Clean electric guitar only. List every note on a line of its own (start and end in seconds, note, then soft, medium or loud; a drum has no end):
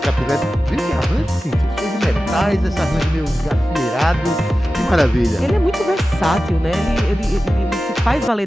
0.17 0.29 F4 medium
0.17 0.29 A#4 medium
0.17 0.29 C5 medium
0.42 0.60 F4 medium
0.42 0.60 A#4 medium
0.42 0.60 C5 medium
0.78 1.10 F4 medium
0.78 1.10 A#4 loud
0.78 1.10 C5 loud
1.41 muted clean electric guitar stroke soft
1.78 1.97 D#4 medium
1.78 1.97 G4 medium
1.78 1.97 D5 loud
2.16 2.27 D#4 medium
2.16 2.27 G4 medium
2.16 2.27 D5 loud
2.41 2.59 D#4 medium
2.41 2.59 G4 medium
2.41 2.59 D5 medium
2.77 3.08 D#4 loud
2.77 3.08 G4 loud
2.77 3.08 D5 loud
3.40 muted clean electric guitar stroke soft
3.75 3.95 F4 loud
3.75 3.95 A#4 medium
3.75 3.95 C5 loud
4.14 4.25 F4 medium
4.14 4.25 A#4 medium
4.14 4.25 C5 medium
4.39 4.57 F4 medium
4.39 4.57 A#4 medium
4.39 4.57 C5 medium
4.75 5.06 F4 loud
4.75 5.07 A#4 loud
4.75 5.07 C5 loud
5.38 muted clean electric guitar stroke soft
5.74 5.93 D#4 medium
5.74 5.93 G4 loud
5.74 5.93 D5 loud
6.12 6.24 D#4 medium
6.12 6.24 G4 medium
6.12 6.24 D5 loud
6.37 6.55 D#4 medium
6.37 6.55 G4 medium
6.37 6.55 D5 medium
6.73 7.05 D#4 loud
6.73 7.05 G4 medium
6.73 7.05 D5 loud
7.36 muted clean electric guitar stroke soft
7.72 7.92 F4 medium
7.72 7.92 A#4 loud
7.72 7.92 C5 loud
8.10 8.22 F4 medium
8.10 8.22 A#4 medium
8.10 8.22 C5 loud